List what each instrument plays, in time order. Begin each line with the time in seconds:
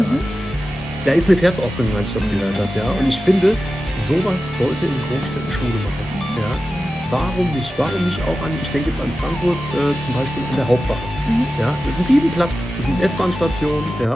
Already playing: picked electric bass D1, distorted electric guitar D2, lead electric guitar A4
0.19 picked electric bass G#1, distorted electric guitar G#2, kick, crash
0.52 picked electric bass D1, distorted electric guitar D2, kick, crash
0.87 crash
1.19 picked electric bass D#1, distorted electric guitar D#2, kick, crash
1.54 crash
1.86 picked electric bass A#1, distorted electric guitar A#2, kick, crash
2.19 picked electric bass G1, distorted electric guitar G2, lead electric guitar C5, kick, crash
2.39 lead electric guitar D5
2.53 lead electric guitar F5, snare, crash
2.86 picked electric bass G#1, distorted electric guitar G#2, kick, crash
3.21 crash
3.53 picked electric bass D1, distorted electric guitar D2, lead electric guitar D5, kick, crash
3.86 picked electric bass D1, distorted electric guitar D2, lead electric guitar C5, kick, crash
4.20 lead electric guitar A4, crash
4.40 snare
4.53 lead electric guitar A4, crash
4.87 crash
5.20 snare, crash
5.53 picked electric bass G#1, distorted electric guitar G#2, kick, crash
5.86 picked electric bass D1, distorted electric guitar D2, kick, crash
6.21 lead electric guitar D6, crash
6.37 lead electric guitar C6
6.53 picked electric bass D#1, distorted electric guitar D#2, lead electric guitar A5, kick, crash
6.71 lead electric guitar G#5
6.87 lead electric guitar G5, crash
7.04 lead electric guitar A5, snare
7.19 picked electric bass A#1, distorted electric guitar A#2, lead electric guitar G#5, kick, crash
7.39 lead electric guitar G5
7.53 picked electric bass D1, distorted electric guitar D2, lead electric guitar F5, crash
7.70 lead electric guitar D5
7.85 picked electric bass G1, distorted electric guitar G2, lead electric guitar F5, snare, crash
8.17 picked electric bass D1, distorted electric guitar D2, lead electric guitar D5, kick, crash
8.53 crash
8.86 picked electric bass D#1, distorted electric guitar D#2, kick, crash
9.19 picked electric bass D1, distorted electric guitar D2, lead electric guitar C6, kick, crash
9.36 lead electric guitar A5
9.52 lead electric guitar C6, crash
9.71 lead electric guitar A5
9.85 crash
10.18 crash
10.51 lead electric guitar A5, snare, crash
10.84 picked electric bass G#1, distorted electric guitar G#2, kick, crash
11.18 picked electric bass D1, distorted electric guitar D2, kick, crash
11.51 crash
11.83 picked electric bass D#1, distorted electric guitar D#2, kick, crash
12.18 crash
12.50 picked electric bass A#1, distorted electric guitar A#2, kick, crash
12.83 picked electric bass G1, distorted electric guitar G2, lead electric guitar A5, kick, crash
13.17 lead electric guitar C6, snare, crash
13.36 lead electric guitar A5
13.48 picked electric bass G#1, distorted electric guitar G#2, kick, crash
13.70 lead electric guitar C6
13.86 snare
14.00 high tom